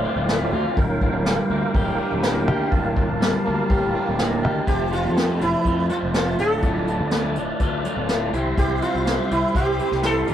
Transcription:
Already playing: A2 D3 A3 F4 C5 D5 F5
0.05 C4
0.16 D1, high conga
0.28 A3, snare, open hi-hat
0.41 high conga
0.52 D2 F4, low conga
0.77 D1 G2 A#4 F5 G5, kick, open hi-hat
0.89 high conga
1.01 D3, kick, high conga
1.12 D1
1.26 G3, snare, open hi-hat
1.50 D2 A#3, low conga
1.74 D1 G4, kick, open hi-hat, high conga
1.98 D4
2.11 D1, high conga
2.22 A#3, snare, open hi-hat
2.36 high conga
2.48 D2 G4, low conga
2.71 D1 G2 A5, kick, open hi-hat
2.84 high conga
2.96 D3, kick, high conga
3.08 D1, low conga
3.21 G3, snare, open hi-hat
3.46 D2 A#3, low conga
3.70 D1 G4, kick, open hi-hat, high conga
3.94 D4
4.07 D1, high conga
4.19 A#3, snare, open hi-hat, high conga
4.31 high conga
4.43 D2 G4, low conga
4.56 low conga
4.66 F1 F2 C3 F3 A3 C4 F4 G4 C5 A5, kick, closed hi-hat
4.81 high conga
4.91 F3 A3 C4 F4, closed hi-hat, low conga
5.05 F2
5.15 F2 C3 F3 A3 C4 F4, snare, closed hi-hat
5.29 high conga
5.40 F1 F3 A3 C4 E4 F4, closed hi-hat, low conga
5.65 F2 F3 A3 C4 F4, kick, closed hi-hat
5.89 F2 C3 F3 A3 C4 F4, closed hi-hat, high conga
6.03 F1
6.14 F3 A3 C4 F4, snare, closed hi-hat
6.38 D1 D2 A2 D3 A3 F4 A4 D5, closed hi-hat, low conga
6.62 D1 D2 A2 D3 A3 F4, kick, closed hi-hat
6.76 high conga
6.87 D3 A3 F4, closed hi-hat, low conga
6.99 D2
7.11 D2 A2 D3 A3 F4, snare, closed hi-hat
7.23 high conga
7.36 D1 D3 A3 F4, closed hi-hat, low conga
7.60 D2 A2 D3 A3 F4, kick, closed hi-hat
7.85 D2 A2 D3 A3 F4, closed hi-hat, high conga
7.96 D1
8.09 A2 D3 A3 F4, snare, closed hi-hat
8.33 C2 C3 G3 C4 E4 G4 C5 E5 C6, closed hi-hat, low conga
8.46 high conga
8.57 C2 C3 G3 C4 E4 G4 C5, kick, closed hi-hat
8.70 high conga
8.81 C4 E4 F4 G4 C5, closed hi-hat, low conga
8.94 C2
9.06 C3 G3 C4 E4 G4 C5, snare, closed hi-hat
9.19 high conga
9.30 C2 C4 E4 G4 C5, closed hi-hat, low conga
9.54 C2 C4 E4 G4 C5, kick, closed hi-hat
9.78 C3 G3 C4 E4 G4 C5, closed hi-hat, high conga
9.91 C2, snare
10.03 C4 E4 G4 A4 C5, snare, closed hi-hat
10.26 D1 A#2 F3 A#3 D4 F4 A#4 D5 F5, closed hi-hat, low conga

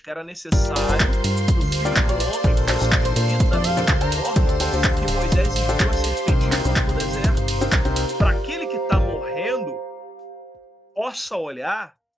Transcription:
0.52 G1 G3 F4 G4 A#4 C5 D5 C6, kick, closed hi-hat, shaker
0.62 F5, closed hi-hat, shaker
0.76 G3 F4 G4 A#4 D5, open hi-hat, ride
0.82 C5
0.89 G1 G3 F4 G4 A#4 C5, shaker
1.00 kick, clap, closed hi-hat, shaker
1.13 closed hi-hat, shaker
1.24 G2 A5, open hi-hat, ride
1.37 shaker
1.48 kick, closed hi-hat, shaker
1.61 D2, closed hi-hat, shaker
1.72 open hi-hat, ride
1.85 G3 F4 G4 A#4 D5, shaker
1.96 A#1 F4 G4 A#4, kick, clap, closed hi-hat, shaker
2.09 D5, closed hi-hat, shaker
2.20 D5, open hi-hat, ride
2.33 D5, closed hi-hat, shaker
2.44 A#1 A#2 D4 A4 A#4 C5, kick, closed hi-hat, shaker
2.57 closed hi-hat, shaker
2.68 A#2 D4 A4 A#4 C5, clap, open hi-hat, ride
2.81 A#1 A#2 D4 A4 A#4 C5, shaker
2.92 kick, clap, closed hi-hat, shaker
3.05 C5, closed hi-hat, shaker
3.16 A#2 C5, open hi-hat, ride
3.29 shaker
3.40 kick, closed hi-hat, shaker
3.53 F2 D5, closed hi-hat, shaker
3.64 F5, open hi-hat, ride
3.77 A#2 D4 A4 A#4 C5, shaker
3.88 D2, kick, clap, closed hi-hat, shaker
4.01 D3 D4 A4 A#4 C5 A#5, closed hi-hat, shaker
4.12 open hi-hat, ride
4.25 closed hi-hat, shaker
4.36 D2 D3 D4 G4 A4 C5, kick, closed hi-hat, shaker
4.49 closed hi-hat, shaker
4.60 D3 D4 G4 A4 C5, open hi-hat, ride
4.73 D2 D3 D4 G4 A4 C5, shaker
4.84 kick, clap, closed hi-hat, shaker
4.97 closed hi-hat, shaker
5.08 D1, open hi-hat, ride
5.21 shaker
5.32 kick, closed hi-hat, shaker
5.45 A1, closed hi-hat, shaker
5.56 open hi-hat, ride
5.69 D3 D4 G4 A4 C5, shaker
5.80 C2 D4, kick, clap, closed hi-hat, shaker
5.93 closed hi-hat, shaker
6.04 open hi-hat, ride
6.17 closed hi-hat, shaker
6.28 C2 C3 D#4 G4 A#4 C5, kick, closed hi-hat, shaker
6.41 closed hi-hat, shaker
6.52 C3 D#4 G4 A#4 C5, clap, open hi-hat, ride
6.65 C2 C3 D#4 G4 A#4 C5, shaker
6.76 kick, clap, closed hi-hat, shaker
6.84 A#5
6.89 closed hi-hat, shaker
7.00 G1, open hi-hat, ride
7.13 shaker
7.24 kick, closed hi-hat, shaker
7.37 G1, closed hi-hat, shaker
7.48 open hi-hat, ride
7.61 C3 D#4 G4 A#4 C5, shaker
7.72 C2, kick, clap, closed hi-hat, shaker
7.85 C3 D#4 G4 A#4 C5, closed hi-hat, shaker
7.96 open hi-hat, ride
8.09 closed hi-hat, shaker
8.20 G1 F4 G4 A#4 D5, kick
8.28 C5
8.35 F5
8.42 A#5
8.92 G1 F4 G4 A#4 D5, kick

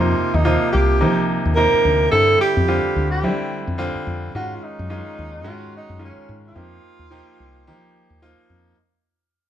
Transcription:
Already playing: F2 C3 F3 A#3 D#4 F4
0.34 D#2 D#4
0.45 C3 F3 A#3 F4
0.72 C2 G4
1.01 C3 F3 A#3 D#4
1.45 D#2
1.55 C3 F3 A#3 D#4 A#4
1.74 muted fretless electric bass stroke
1.85 D2
2.12 G2 D3 G3 C4 E4 A4
2.41 G4
2.57 F2
2.68 D3 G3 C4 F4
2.96 D2
3.11 G4
3.23 D3 G3 C4 E4
3.67 F2
3.78 D3 G3 C4 F4
3.95 muted fretless electric bass stroke
4.07 F2
4.35 G#2 D#3 G#3 C#4 F4 F#4
4.56 F4
4.63 D#4
4.79 F#2
4.89 D#3 G#3 C#4 F4
5.19 D#2
5.44 G#2 D#3 G#3 C#4 F#4
5.48 F4
5.77 D#4
5.89 F#2
5.99 D#3 G#3 C#4 F4
6.05 C#4
6.17 muted fretless electric bass stroke
6.29 G#2
6.47 F4
6.55 F2 F3 A#3 D#4 G4
6.99 D#2
7.11 F3 A#3 D#4 G4
7.40 C2
7.67 F3 A#3 D#4 G4
8.10 D#2
8.22 F3 A#3 D#4 F4
8.50 F2

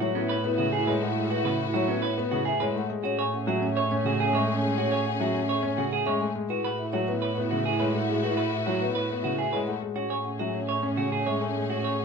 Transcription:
Already playing: A2 E4 F#4
0.00 F#3 F#4 C#5
0.15 B3 C#4 E4 B4
0.29 B4 C#5
0.44 B3 E4 B4
0.58 C#3 F#4 F#5
0.73 G#4 E5
0.78 E4
0.87 G#3 B4 C#5
1.02 A3 F#5
1.08 E4
1.16 G#3 G#4
1.30 F#4 B4
1.38 E4
1.45 C#3 B4 F#5
1.61 E5
1.68 E4
1.74 F#3 F#4 C#5
1.88 B3 C#4 B4
1.99 E4 B4
2.05 C#5
2.17 B3 B4
2.28 E4 F#4
2.33 C#3 F#5
2.45 G#4 E5
2.58 G#3 E4 B4 C#5
2.76 A3 F#5
2.90 G#3 G#4
3.04 A2 C#4 F#4 G#4 C#5
3.19 C#5 G#5
3.34 C#4 F#5
3.47 F#3 F#4 E5
3.61 C#4 C#5
3.77 C#5 E5
3.91 C#4 C#5
4.05 C#3 F#4 G#5
4.20 G#4 F#5
4.24 C#4
4.33 G#3 C#5 E5
4.47 A3 G#5
4.55 C#4
4.63 G#3 G#4
4.78 F#4 C#5
4.84 C#4
4.92 C#5 G#5
5.06 F#5
5.15 C#4
5.20 F#3 F#4 E5
5.34 C#4 C#5
5.44 C#4
5.49 C#5 E5
5.63 C#4 C#5
5.74 C#4 G#5
5.78 C#3 F#4
5.91 G#4 F#5
6.05 G#3 C#4 C#5 E5
6.21 A3 G#5
6.35 G#3 G#4
6.49 A2 E4 F#4 B4
6.64 B4 F#5
6.78 E4 E5
6.93 F#3 F#4 C#5
7.08 B3 E4 B4
7.22 B4 C#5
7.36 B3 B4
7.40 E4
7.51 C#3 F#4 F#5
7.65 G#4 E5
7.70 E4
7.79 G#3 B4 C#5
7.95 A3 F#5
8.00 E4
8.09 G#3 G#4
8.23 F#4 B4
8.30 E4
8.37 B4 F#5
8.53 E5
8.61 E4
8.66 F#3 F#4 C#5
8.81 B3 B4
8.90 E4
8.95 B4 C#5
9.10 B3 B4
9.21 E4 F#4 F#5
9.25 C#3
9.38 G#4 E5
9.52 G#3 E4 B4 C#5
9.67 A3 F#5
9.81 G#3 G#4
9.96 A2 C#4 F#4 G#4 C#5
10.09 C#5 G#5
10.24 C#4 F#5
10.39 F#3 F#4 E5
10.54 C#4 C#5
10.68 C#5 E5
10.83 C#4 C#5
10.88 C#4
10.97 C#3 F#4 G#5
11.12 G#4 F#5
11.18 C#4
11.26 G#3 C#5 E5
11.41 A3 G#5
11.48 C#4
11.56 G#3 G#4
11.70 F#4 C#5
11.78 C#4
11.84 C#5 G#5
11.99 F#5

